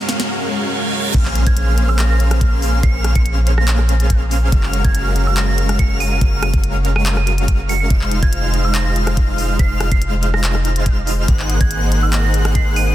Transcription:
Already playing: analog synth pad F#2 F#3 A#3 G#4 F5, supersaw synth G#3 C#4 F#4 A#4 F5, riser
0.09 snare, closed hi-hat
0.20 snare
0.30 reverse cymbal
1.14 808-style bass A#1, supersaw synth A#3 C#4 G#4 C5 F5, digital synth lead F6, kick, closed hi-hat, crash, impact
1.25 clap
1.35 closed hi-hat
1.47 808-style bass A#1, supersaw synth A#3 C#4 G#4 C5 F5, digital synth lead F6, synth bell G#6, kick, closed hi-hat
1.57 closed hi-hat
1.78 closed hi-hat
1.89 synth bell F6
1.99 synth bell A#6, clap, closed hi-hat
2.10 synth bell A#6
2.20 closed hi-hat
2.31 cross-stick, closed hi-hat
2.41 kick, closed hi-hat
2.62 open hi-hat
2.83 808-style bass A#1, supersaw synth A#3 C#4 G#4 C5 F5, digital synth lead F6, synth bell C#7, kick, closed hi-hat
3.04 cross-stick, closed hi-hat
3.15 808-style bass A#1, supersaw synth A#3 C#4 G#4 C5 F5, digital synth lead F6, synth bell C#7, kick, closed hi-hat
3.26 closed hi-hat
3.47 closed hi-hat
3.58 synth bell A#6, cross-stick
3.68 clap, closed hi-hat
3.79 cross-stick
3.89 closed hi-hat
4.00 closed hi-hat
4.10 kick, closed hi-hat
4.31 open hi-hat
4.52 808-style bass F#1, supersaw synth G#3 C#4 F#4 A#4 F5, digital synth lead F6, kick, closed hi-hat
4.63 clap
4.73 closed hi-hat
4.85 808-style bass F#1, supersaw synth G#3 C#4 F#4 A#4 F5, digital synth lead F6, synth bell G#6, kick, closed hi-hat
4.95 closed hi-hat
5.16 closed hi-hat
5.27 synth bell F6
5.37 synth bell A#6, clap, closed hi-hat
5.48 synth bell A#6
5.58 closed hi-hat
5.69 cross-stick, closed hi-hat
5.79 synth bell C#7, kick, closed hi-hat
6.00 synth bell D#7, open hi-hat
6.11 synth bell D#7
6.21 808-style bass F#1, supersaw synth G#3 C#4 F#4 A#4 F5, digital synth lead F6, kick, closed hi-hat
6.42 synth bell D#7, cross-stick, closed hi-hat
6.54 808-style bass F#1, supersaw synth G#3 C#4 F#4 A#4 F5, digital synth lead F6, kick, closed hi-hat
6.64 closed hi-hat
6.85 closed hi-hat
6.96 synth bell D#7, cross-stick
7.06 clap, closed hi-hat
7.17 synth bell D#7, cross-stick
7.27 synth bell D#7, closed hi-hat
7.38 closed hi-hat
7.48 kick, closed hi-hat
7.69 synth bell C#7, open hi-hat
7.80 synth bell C#7
7.90 808-style bass F1, supersaw synth G#3 D#4 F4 C5 F5, digital synth lead F6, kick, closed hi-hat
8.01 clap
8.11 closed hi-hat
8.23 808-style bass F1, supersaw synth G#3 D#4 F4 C5 F5, digital synth lead F6, synth bell G#6, kick, closed hi-hat
8.33 closed hi-hat
8.54 closed hi-hat
8.65 synth bell F6
8.75 synth bell A#6, clap, closed hi-hat
8.86 synth bell A#6
8.96 closed hi-hat
9.07 cross-stick, closed hi-hat
9.17 kick, closed hi-hat
9.38 open hi-hat
9.59 808-style bass F1, supersaw synth G#3 D#4 F4 C5 F5, digital synth lead F6, synth bell C7, kick, closed hi-hat
9.80 cross-stick, closed hi-hat
9.91 808-style bass F1, supersaw synth G#3 D#4 F4 C5 F5, digital synth lead F6, synth bell C7, kick, closed hi-hat
10.02 closed hi-hat
10.23 closed hi-hat
10.34 synth bell A#6, cross-stick
10.44 clap, closed hi-hat
10.55 cross-stick
10.65 closed hi-hat
10.76 closed hi-hat
10.86 kick, closed hi-hat
11.07 open hi-hat
11.28 808-style bass G#1, supersaw synth A#3 D#4 G#4 C5 F#5, digital synth lead F#6, kick, closed hi-hat
11.39 clap
11.50 closed hi-hat
11.61 808-style bass G#1, supersaw synth A#3 D#4 G#4 C5 F#5, digital synth lead F#6, synth bell G#6, kick, closed hi-hat
11.71 closed hi-hat
11.92 closed hi-hat
12.03 synth bell F6
12.13 synth bell A#6, clap, closed hi-hat
12.24 synth bell A#6
12.34 closed hi-hat
12.45 cross-stick, closed hi-hat
12.55 synth bell C7, kick, closed hi-hat
12.76 synth bell D#7, open hi-hat
12.87 synth bell D#7

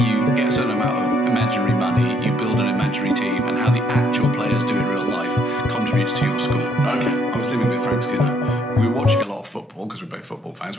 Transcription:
Already playing: ambient pad B3 D4 F#4 C#5 D5
0.27 synth arpeggio sound D3
0.56 synth arpeggio sound B2
0.84 synth arpeggio sound D3
1.12 synth arpeggio sound D4
1.40 synth arpeggio sound B2
1.56 ambient pad B4
1.69 synth arpeggio sound B2
1.97 synth arpeggio sound B2
2.25 synth arpeggio sound D3
2.54 synth arpeggio sound B2
2.82 synth arpeggio sound D3
3.10 synth arpeggio sound D4
3.39 synth arpeggio sound B2
3.67 synth arpeggio sound B2
3.95 synth arpeggio sound B2
4.23 synth arpeggio sound D3
4.52 synth arpeggio sound B2
4.80 synth arpeggio sound D3
5.08 synth arpeggio sound D4
5.37 synth arpeggio sound B2
5.65 synth arpeggio sound B2
5.93 synth arpeggio sound B2
6.21 synth arpeggio sound D3
6.50 synth arpeggio sound B2
6.78 synth arpeggio sound D3
7.06 synth arpeggio sound D4
7.35 synth arpeggio sound B2
7.63 synth arpeggio sound B2
7.91 synth arpeggio sound B2
8.20 synth arpeggio sound D3
8.48 synth arpeggio sound B2
8.76 synth arpeggio sound A2, ambient pad B3
8.91 ambient pad E4
9.05 synth arpeggio sound A2, soft synth lead C#5

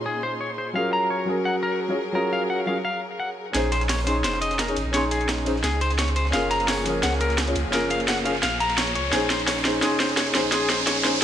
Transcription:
Already playing: string section A#2 C#4 D#4 F4 G#4 C6
0.06 clean electric guitar G#4
0.23 clean electric guitar C5
0.41 clean electric guitar C#5
0.58 clean electric guitar C5
0.73 felt piano F#3 C#4 F4 G#4, string section F#3 G#4 A#4, clean electric guitar F5
0.77 felt piano A#4
0.93 clean electric guitar A#5
1.10 clean electric guitar C#5
1.25 felt piano F#3 C#4 G#4
1.30 felt piano A#4
1.45 clean electric guitar F#5
1.63 clean electric guitar A#4
1.88 felt piano F#3 C#4 F4 G#4 C#5
2.12 felt piano F#3 C#4 F4 G#4, clean electric guitar A#4
2.17 felt piano A#4
2.33 clean electric guitar F5
2.50 clean electric guitar F#5
2.66 felt piano F#3 C#4 F4 G#4 A#4, clean electric guitar F5
2.85 clean electric guitar F5
3.20 clean electric guitar F#5
3.52 sub bass A#1, felt piano C#4 D#4 G#4, string section C#4 D#4 G#4, clean electric guitar G#4, snare, closed hi-hat, ride, riser
3.57 felt piano C5
3.72 clean electric guitar C5, snare, closed hi-hat, ride
3.81 snare, closed hi-hat
3.89 clean electric guitar C#5, snare, closed hi-hat, open hi-hat
3.99 snare
4.04 felt piano C#4 D#4 G#4, clean electric guitar C5, snare, closed hi-hat, ride
4.09 felt piano C6
4.24 sub bass F1, clean electric guitar C5, snare, closed hi-hat, ride
4.33 snare
4.41 clean electric guitar D#5, closed hi-hat, ride
4.51 snare, closed hi-hat
4.59 clean electric guitar A#4, snare, closed hi-hat, ride
4.67 felt piano C#4 D#4 G#4 C#5, closed hi-hat, ride
4.76 sub bass G#1, closed hi-hat, ride
4.86 sub bass A#1
4.92 felt piano C#4 D#4 G#4, clean electric guitar C#5, snare, closed hi-hat, ride
4.96 felt piano C6
5.11 clean electric guitar G#4, closed hi-hat, ride
5.21 closed hi-hat
5.29 snare, closed hi-hat, ride
5.38 snare
5.45 felt piano C#4 D#4 G#4 C5, closed hi-hat, ride
5.56 snare
5.64 sub bass C#2, clean electric guitar G#4, snare, closed hi-hat, ride
5.81 clean electric guitar C5, closed hi-hat, ride
5.90 snare, closed hi-hat
5.98 clean electric guitar C#5, snare, closed hi-hat, ride
6.08 closed hi-hat
6.16 clean electric guitar C5, closed hi-hat, ride
6.25 snare
6.31 sub bass F#1, string section F3 A#3, felt piano C#4 F4 G#4, clean electric guitar F5, snare, closed hi-hat, ride
6.35 felt piano A#4
6.51 clean electric guitar A#5, snare, closed hi-hat, ride
6.60 snare, closed hi-hat
6.68 clean electric guitar C#5, snare, closed hi-hat, open hi-hat
6.78 snare
6.83 felt piano F3 C#4 G#4, snare, closed hi-hat, ride
6.88 felt piano A#4
7.03 sub bass C#2, clean electric guitar F#5, snare, closed hi-hat, ride
7.12 snare
7.21 clean electric guitar A#4, closed hi-hat, ride
7.30 snare, closed hi-hat
7.38 snare, closed hi-hat, ride
7.46 felt piano C#4 F4 G#4 C#5, closed hi-hat, ride
7.55 sub bass C#2, closed hi-hat, ride
7.65 sub bass F#1
7.70 felt piano C#4 F4 G#4, clean electric guitar A#4, snare, closed hi-hat, ride
7.75 felt piano A#4
7.90 clean electric guitar F5, closed hi-hat, ride
8.00 closed hi-hat
8.08 clean electric guitar F#5, snare, closed hi-hat, ride
8.17 snare
8.24 felt piano C#4 F4 G#4 A#4, clean electric guitar F5, closed hi-hat, ride
8.35 snare
8.43 sub bass A#1, clean electric guitar F5, snare, closed hi-hat, ride
8.60 clean electric guitar A#5, closed hi-hat, ride
8.70 snare, closed hi-hat
8.78 clean electric guitar C#5, snare, closed hi-hat, ride
8.87 closed hi-hat
8.95 sub bass C#2, clean electric guitar C#5, closed hi-hat
9.10 sub bass A#1, felt piano C#4 D#4 G#4, string section C#4 D#4 G#4, clean electric guitar G#4, snare, closed hi-hat, ride
9.15 felt piano C5
9.30 clean electric guitar C5, snare, closed hi-hat, ride
9.39 snare, closed hi-hat
9.47 clean electric guitar C#5, snare, closed hi-hat, open hi-hat
9.57 snare
9.63 felt piano C#4 D#4 G#4, clean electric guitar C5, snare, closed hi-hat, ride
9.67 felt piano C5
9.80 sub bass F1, felt piano C#4 D#4 G#4, clean electric guitar G#4, snare, closed hi-hat, ride
9.84 felt piano C6
9.92 snare
10.00 clean electric guitar C5, snare, closed hi-hat, ride
10.09 snare, closed hi-hat
10.17 clean electric guitar C#5, snare, closed hi-hat, ride
10.27 closed hi-hat, ride
10.32 sub bass G#1, felt piano C#4 D#4 G#4, clean electric guitar C5, snare, closed hi-hat, ride
10.37 felt piano C5
10.44 sub bass A#1
10.50 felt piano C#4 D#4 G#4, clean electric guitar G#4, snare, closed hi-hat, ride
10.54 felt piano C6
10.69 clean electric guitar C5, snare, closed hi-hat, ride
10.79 closed hi-hat
10.87 clean electric guitar C#5, snare, closed hi-hat, ride
10.96 snare
11.02 felt piano C#4 D#4 G#4, clean electric guitar C5, snare, closed hi-hat, ride
11.06 felt piano C5
11.14 snare
11.20 felt piano C#4

